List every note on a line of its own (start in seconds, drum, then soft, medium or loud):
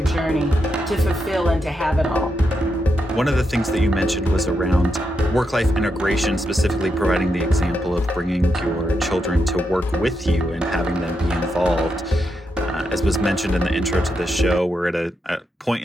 0.04 bombo rim soft
0.04 bombo low loud
0.04 djembe slap soft
0.04 djembe slap medium
0.04 djembe bass medium
0.18 bombo rim medium
0.18 djembe slap soft
0.29 djembe tone medium
0.41 djembe slap medium
0.51 bombo low loud
0.51 djembe slap medium
0.51 djembe bass medium
0.64 cowbell medium
0.64 djembe slap medium
0.64 djembe slap soft
0.74 djembe slap loud
0.88 djembe slap soft
0.88 djembe tone medium
0.98 bombo rim soft
0.98 bombo low loud
0.98 cowbell soft
0.98 djembe tone medium
0.98 djembe bass medium
1.09 bombo rim medium
1.09 djembe slap medium
1.20 bombo rim soft
1.20 djembe slap medium
1.33 djembe slap medium
1.33 djembe slap soft
1.45 bombo low medium
1.45 cowbell soft
1.45 djembe tone medium
1.45 djembe bass medium
1.69 bombo rim soft
1.81 cowbell medium
1.81 djembe slap medium
1.92 bombo rim soft
1.92 bombo low loud
1.92 djembe slap soft
1.92 djembe bass medium
2.04 bombo rim medium
2.04 djembe slap soft
2.04 djembe tone loud
2.15 cowbell medium
2.15 djembe tone medium
2.39 bombo low loud
2.39 djembe slap medium
2.39 djembe bass medium
2.51 cowbell medium
2.51 djembe slap medium
2.51 djembe slap soft
2.61 djembe tone loud
2.74 djembe slap soft
2.74 djembe tone medium
2.86 bombo rim soft
2.86 bombo low loud
2.86 cowbell medium
2.86 djembe bass medium
2.98 bombo rim medium
2.98 djembe slap medium
3.09 bombo rim soft
3.09 djembe slap medium
3.22 djembe slap soft
3.32 bombo low medium
3.32 cowbell soft
3.32 djembe tone medium
3.32 djembe bass medium
3.55 bombo rim soft
3.55 djembe slap medium
3.68 cowbell soft
3.68 djembe slap medium
3.68 djembe tone medium
3.78 bombo low medium
3.78 djembe slap soft
3.78 djembe tone loud
3.78 djembe bass medium
3.92 bombo rim medium
3.92 djembe slap soft
4.01 cowbell medium
4.01 djembe tone loud
4.01 djembe tone medium
4.25 bombo low loud
4.25 djembe slap medium
4.25 djembe tone medium
4.25 djembe bass medium
4.39 cowbell medium
4.48 djembe tone loud
4.62 djembe tone medium
4.72 bombo rim soft
4.72 bombo low loud
4.72 cowbell soft
4.72 djembe slap soft
4.72 djembe tone medium
4.72 djembe bass medium
4.85 bombo rim medium
4.85 djembe slap medium
4.95 djembe slap loud
5.19 bombo low medium
5.19 cowbell soft
5.19 djembe slap loud
5.19 djembe tone medium
5.19 djembe bass medium
5.54 bombo rim soft
5.54 cowbell soft
5.54 djembe slap medium
5.64 bombo low medium
5.64 djembe slap soft
5.64 djembe tone medium
5.64 djembe bass medium
5.76 bombo rim medium
5.76 djembe tone medium
5.88 bombo rim soft
5.88 djembe tone medium
6.00 bombo rim soft
6.00 djembe slap medium
6.11 djembe slap medium
6.11 djembe tone medium
6.11 djembe bass medium
6.22 bombo rim medium
6.22 djembe tone medium
6.24 cowbell medium
6.24 djembe tone medium
6.33 djembe tone medium
6.46 djembe slap medium
6.57 bombo low loud
6.57 cowbell soft
6.57 djembe bass medium
6.70 bombo rim medium
6.70 djembe slap medium
6.70 djembe tone medium
6.81 djembe slap medium
6.81 djembe slap soft
6.94 djembe tone medium
6.94 djembe tone soft
7.05 cowbell soft
7.05 djembe tone loud
7.05 djembe bass medium
7.16 bombo rim medium
7.16 djembe slap medium
7.27 djembe tone medium
7.40 bombo rim soft
7.40 cowbell medium
7.40 djembe slap medium
7.40 djembe tone loud
7.50 bombo low loud
7.50 djembe slap soft
7.50 djembe slap medium
7.50 djembe tone medium
7.50 djembe bass medium
7.63 bombo rim medium
7.63 djembe tone medium
7.73 bombo rim soft
7.73 cowbell medium
7.86 bombo rim soft
7.98 djembe slap medium
7.98 djembe bass medium
8.09 bombo rim medium
8.09 cowbell medium
8.09 djembe tone medium
8.42 bombo low loud
8.42 cowbell medium
8.42 djembe bass medium
8.55 bombo rim medium
8.55 djembe slap medium
8.66 djembe slap soft
8.66 djembe tone medium
8.78 djembe tone medium
8.89 cowbell soft
8.89 djembe bass medium
9.02 bombo rim medium
9.02 djembe slap medium
9.12 djembe tone medium
9.24 bombo rim soft
9.24 cowbell medium
9.24 djembe slap medium
9.35 bombo low medium
9.35 djembe slap soft
9.35 djembe tone medium
9.35 djembe bass medium
9.48 bombo rim medium
9.59 bombo rim soft
9.59 cowbell medium
9.71 bombo rim soft
9.82 djembe slap medium
9.82 djembe bass medium
9.93 bombo rim medium
9.93 cowbell medium
9.93 djembe tone medium
9.93 djembe bass medium
10.26 bombo low medium
10.26 cowbell soft
10.26 djembe bass medium
10.29 djembe bass medium
10.41 bombo rim medium
10.52 djembe slap soft
10.61 djembe slap loud
10.61 djembe tone medium
10.72 cowbell soft
10.72 djembe slap medium
10.72 djembe bass medium
10.85 bombo rim medium
10.85 djembe slap medium
10.96 djembe slap medium
11.08 bombo rim soft
11.08 cowbell soft
11.08 djembe slap medium
11.19 bombo low medium
11.19 djembe slap medium
11.19 djembe slap soft
11.19 djembe tone medium
11.19 djembe bass medium
11.30 bombo rim medium
11.30 djembe slap medium
11.33 djembe slap soft
11.42 cowbell medium
11.42 djembe slap medium
11.42 djembe slap soft
11.55 bombo rim soft
11.55 djembe slap medium
11.66 djembe slap medium
11.66 djembe bass medium
11.78 bombo rim medium
11.78 cowbell medium
11.78 djembe slap soft
11.78 djembe slap medium
11.78 djembe tone medium
11.89 bombo rim soft
11.89 djembe slap medium
12.01 djembe slap soft
12.11 bombo rim soft
12.11 bombo low medium
12.11 cowbell soft
12.11 djembe bass medium
12.24 djembe slap medium
12.35 bombo rim soft
12.35 djembe slap soft
12.47 djembe tone soft
12.57 cowbell soft
12.57 djembe slap medium
12.57 djembe bass medium
12.70 bombo rim medium
12.80 djembe slap medium
12.92 cowbell medium
12.92 djembe slap medium
12.92 djembe tone medium
13.03 bombo low medium
13.03 djembe slap soft
13.03 djembe tone medium
13.03 djembe bass medium
13.14 bombo rim medium
13.14 djembe slap medium
13.24 bombo rim soft
13.24 cowbell medium
13.24 djembe slap medium
13.39 bombo rim soft
13.47 djembe slap medium
13.49 djembe slap medium
13.49 djembe bass medium
13.60 bombo rim medium
13.60 cowbell medium
13.60 djembe tone medium
13.71 djembe bass medium
13.82 djembe slap medium
13.93 bombo low medium
13.93 cowbell soft
13.93 djembe slap medium
13.93 djembe bass medium
14.07 bombo rim medium
14.07 djembe slap medium
14.16 djembe slap medium
14.18 djembe slap soft
14.29 djembe tone medium
14.29 djembe tone soft
14.39 cowbell soft
14.39 djembe bass medium
14.51 bombo rim medium
14.51 djembe slap medium